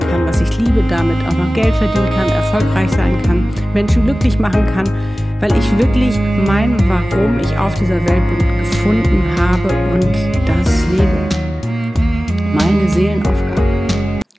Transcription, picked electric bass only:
0.34 0.60 G#1 medium
0.66 0.93 G#1 medium
0.98 1.25 G#1 medium
1.31 1.57 D#2 medium
1.63 1.89 G#1 medium
1.95 2.22 A#1 medium
2.27 2.54 G#1 medium
2.59 2.86 G#1 medium
2.92 3.19 G#1 medium
3.24 3.51 G#1 medium
3.56 3.83 G#1 medium
3.89 4.15 D#2 medium
4.21 4.47 G#1 medium
4.53 4.80 A#1 medium
4.85 5.12 G#1 medium
5.18 5.44 G#1 medium
5.50 5.76 G#1 medium
5.82 6.09 G#1 medium
6.15 6.41 G#1 medium
6.47 6.73 C#2 medium
6.79 7.05 G#1 medium
7.12 7.38 A#1 medium
7.44 7.70 G#1 medium
7.76 8.03 G#1 medium
8.08 8.34 G#1 medium
8.40 8.67 G#1 medium
8.73 8.99 G#1 medium
9.05 9.31 C#2 medium
9.37 9.64 G#1 medium
9.70 9.96 A#1 medium
10.02 10.29 G#1 medium
10.34 10.61 G#1 medium
10.66 10.93 D#2 medium
10.99 11.25 D#2 medium
11.31 11.58 D#2 medium
11.63 11.90 A#2 medium
11.95 12.22 D#2 medium
12.28 12.54 F2 medium
12.60 12.86 D#2 medium
12.92 13.19 D#2 medium
13.25 13.51 F#1 medium
13.57 13.83 F#1 medium
13.89 14.15 F#1 medium

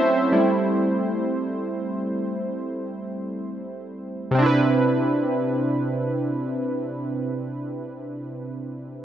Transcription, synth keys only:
0.00 3.34 C4 medium
0.00 0.34 C#4 medium
0.00 0.33 E4 medium
0.00 3.32 C5 medium
0.00 0.34 C#5 medium
0.00 0.34 E5 loud
0.32 4.35 G3 medium
0.32 4.35 A3 soft
0.32 4.35 E4 medium
4.31 7.84 C3 medium
4.31 7.88 C4 medium
4.39 7.92 D4 medium
4.39 7.95 E4 medium
4.46 7.99 B4 medium

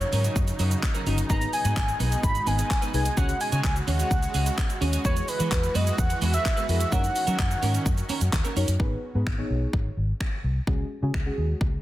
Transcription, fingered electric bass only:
0.13 0.27 G#2 medium
0.36 0.50 F#2 medium
0.59 0.74 F#2 loud
1.06 1.21 G1 loud
1.30 1.44 G#1 loud
1.65 1.72 G#2 medium
1.77 1.91 G#1 medium
2.00 2.14 B1 medium
2.23 2.38 G#1 loud
2.47 2.61 G#1 medium
2.94 3.08 C2 medium
3.17 3.32 C#2 loud
3.52 3.60 C#3 loud
3.64 3.78 C#2 loud
3.88 4.02 D#2 loud
4.11 4.25 C#2 medium
4.34 4.49 C#2 medium
4.81 4.96 D#2 medium
5.05 5.19 E2 loud
5.40 5.47 E3 loud
5.52 5.66 E2 loud
5.75 5.89 F#2 medium
5.98 6.13 E2 medium
6.22 6.36 E2 medium
6.69 6.83 F2 medium
6.92 7.07 F#2 loud
7.27 7.35 F#3 medium
7.39 7.53 F#2 medium
7.63 7.77 G#2 medium
7.86 8.00 F#2 medium
8.09 muted fingered electric bass stroke soft
8.21 8.28 F#2 medium
8.33 8.40 D#2 loud
8.56 8.64 F#2 loud
8.68 8.75 F#2 medium
8.80 8.94 G#1 loud
9.15 9.22 G#2 medium
9.27 9.41 G#1 medium
9.50 9.64 B1 medium
9.73 9.88 G#1 medium
9.97 10.11 G#1 medium
10.44 10.58 C2 medium
10.67 10.82 C#2 loud
11.02 11.10 C#3 loud
11.14 11.28 C#2 medium
11.38 11.52 D#2 medium
11.61 11.75 C#2 medium

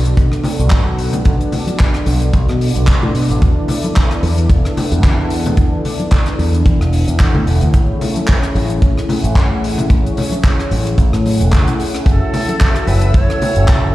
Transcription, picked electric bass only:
0.00 0.13 B1 medium
0.17 0.30 B2 medium
0.59 0.72 B1 medium
0.72 0.87 G#2 medium
0.87 1.22 B1 medium
1.26 1.38 B1 medium
2.07 2.29 B1 medium
2.34 2.46 B1 loud
2.49 2.70 B2 medium
2.76 2.86 B1 medium
3.03 3.13 A2 medium
3.15 3.27 B2 medium
3.30 3.40 A1 medium
3.42 3.54 E2 medium
4.23 4.46 E2 medium
4.50 4.62 E1 medium
4.92 5.04 E2 medium
5.04 5.18 C#3 medium
5.18 5.54 E2 medium
5.57 5.70 E2 medium
6.39 6.62 E2 medium
6.66 6.78 E2 loud
6.80 7.02 E1 medium
7.08 7.18 E2 medium
7.35 7.45 D2 medium
7.47 7.59 E1 medium
7.62 7.72 D2 loud
7.74 7.86 A1 medium
8.55 8.78 A1 medium
8.82 8.94 A2 medium
9.24 9.35 A1 medium
9.35 9.51 F#2 medium
9.51 9.87 A1 medium
9.90 10.03 A1 medium
10.71 10.94 A1 medium
10.98 11.11 A1 loud
11.13 11.35 A2 medium
11.41 11.50 E1 medium
11.53 11.65 C#2 medium
12.06 12.19 F#1 medium
12.87 13.10 F#1 medium
13.14 13.27 F#2 medium
13.57 13.69 F#1 medium
13.69 13.84 C#2 medium
13.84 13.94 F#1 medium

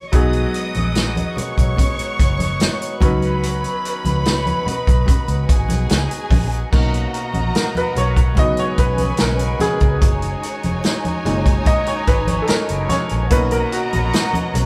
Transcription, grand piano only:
0.00 0.10 G#4 medium
0.12 2.97 F#3 medium
0.12 2.98 B3 medium
0.12 2.98 D#4 medium
0.12 2.99 G#4 medium
3.00 6.27 F#3 medium
3.00 6.27 C#4 medium
3.00 6.28 D#4 medium
3.00 6.28 B4 medium
6.72 7.92 A#3 medium
6.72 7.92 C#4 soft
6.72 7.93 D#4 medium
7.55 7.76 A#4 medium
7.77 7.98 B4 medium
7.98 8.39 C#5 medium
8.38 8.92 F#3 medium
8.38 8.93 B3 medium
8.38 8.93 D#4 medium
8.38 8.59 D#5 loud
8.59 8.80 C#5 medium
8.79 9.21 B4 medium
9.20 9.62 A#4 medium
9.61 11.73 G#4 loud
11.25 12.45 A#2 soft
11.25 12.45 G#3 soft
11.25 12.45 D#4 medium
11.67 11.86 D#5 loud
11.88 12.09 C#5 medium
12.08 12.43 B4 medium
12.42 12.49 A4 medium
12.48 12.58 A#4 medium
12.89 13.28 C#5 medium
13.31 14.66 A#3 medium
13.31 14.66 C#4 medium
13.31 14.66 D#4 medium
13.31 13.53 B4 loud
13.52 13.73 A#4 medium
13.72 14.66 F#4 medium

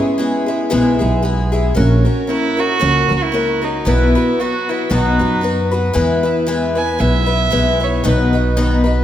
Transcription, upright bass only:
0.73 1.00 B1 medium
1.01 1.73 B1 medium
1.77 2.05 A#1 loud
2.82 3.10 C#2 loud
3.11 3.83 C#2 medium
3.87 4.14 B1 medium
4.91 5.18 B1 medium
5.20 5.92 F#2 medium
5.95 6.96 E2 medium
7.00 7.50 B1 medium
7.53 8.03 B1 medium
8.05 9.03 B1 medium

